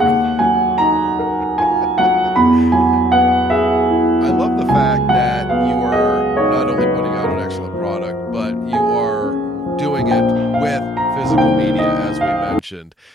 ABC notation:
X:1
M:6/8
L:1/8
Q:3/8=49
K:F#
V:1 name="Grand piano"
f g a2 g f | b g f =e z2 | g f e d c B | A3 g3 |
[K:Bb] g f b g e f |]
V:2 name="Grand piano"
D,, F, D A E F, | =E,, F, B, G =E F, | C,, F, B, G D F, | F,, E, A, G C E, |
[K:Bb] [B,,,F,B,Dc]3 [C,,E,B,Dc]3 |]